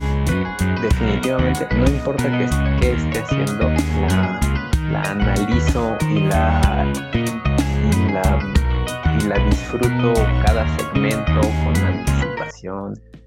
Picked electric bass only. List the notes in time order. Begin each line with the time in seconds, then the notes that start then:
Already playing: C#2
0.27 F#2
0.60 F#2
0.91 B1
1.39 D#2
1.71 B1
2.18 B2
2.51 C#2
2.83 D#2
3.31 C#3
3.62 D#2
4.10 F#2
4.41 C#2
4.73 D#3
5.22 A#1
5.53 D#2
6.01 D#3
6.34 D#2
6.64 C#2
7.14 A#2
7.45 C#2
7.93 F#2
8.24 C#2
8.56 B1
9.05 D#2
9.37 B1
9.84 B2
10.17 B1
10.47 D#2
10.95 C#3
11.27 D#2
11.77 F#2
12.07 C#2